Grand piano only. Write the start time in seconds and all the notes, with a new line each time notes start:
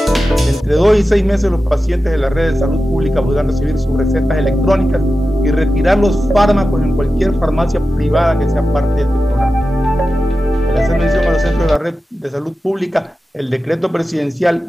0.07 D4 E4 A4 B4
0.30 D4 E4 A4 B4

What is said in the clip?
Entre dos y seis meses los pacientes de la red de salud pública podrán recibir sus recetas electrónicas y retirar los fármacos en cualquier farmacia privada que sea parte de este programa. Al hacer mención a los centros de la red de salud pública, el decreto presidencial